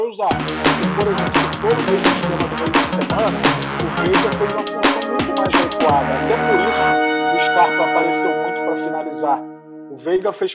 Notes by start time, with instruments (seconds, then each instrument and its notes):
0.31 detuned saw bass D#2, synth arpeggio sound D#3, brass ensemble D#4 A#4 F#5, kick, closed hi-hat
0.40 snare
0.48 closed hi-hat
0.66 detuned saw bass D#2, synth arpeggio sound D#3, snare, closed hi-hat
0.83 synth arpeggio sound F#3, closed hi-hat
1.01 synth arpeggio sound F#3, kick, closed hi-hat
1.18 detuned saw bass D#2, synth arpeggio sound F3, brass ensemble D#4 A#4 F#5, closed hi-hat
1.27 kick
1.36 synth arpeggio sound D#3, snare, closed hi-hat
1.53 kick, closed hi-hat
1.70 detuned saw bass A#1, synth arpeggio sound D#3, brass ensemble D#4 A#4 F#5, closed hi-hat
1.79 snare
1.88 synth arpeggio sound F#3, closed hi-hat
2.05 synth arpeggio sound F#3, snare, closed hi-hat
2.23 detuned saw bass D#2, synth arpeggio sound F3, closed hi-hat
2.40 synth arpeggio sound D#3, kick, snare, closed hi-hat
2.58 closed hi-hat
2.66 kick
2.75 detuned saw bass D#2, synth arpeggio sound D#3, snare, closed hi-hat
2.84 kick
2.93 synth arpeggio sound F#3, closed hi-hat
3.01 snare
3.10 detuned saw bass C#2, synth arpeggio sound F3, ambient pad C#4 G#4 D#5, brass ensemble C#4 G#4 F5, kick, closed hi-hat
3.19 snare
3.27 synth arpeggio sound F3, closed hi-hat
3.45 detuned saw bass C#2, synth arpeggio sound D#3, snare, closed hi-hat
3.62 closed hi-hat
3.80 synth arpeggio sound D#3, kick, closed hi-hat
3.97 detuned saw bass C#2, synth arpeggio sound F3, brass ensemble C#4 G#4 F5, closed hi-hat
4.06 kick
4.15 synth arpeggio sound F3, snare, closed hi-hat
4.32 synth arpeggio sound F3, kick, closed hi-hat
4.50 closed hi-hat
4.58 snare
4.67 closed hi-hat
4.84 snare, closed hi-hat
5.02 closed hi-hat
5.19 kick, snare, closed hi-hat
5.37 closed hi-hat
5.45 kick
5.54 snare, closed hi-hat
5.63 kick, snare
5.72 closed hi-hat
5.80 snare
5.89 detuned saw bass D#2, synth arpeggio sound D#3, ambient pad D#4 A#4, brass ensemble D#4 A#4 F#5, kick, floor tom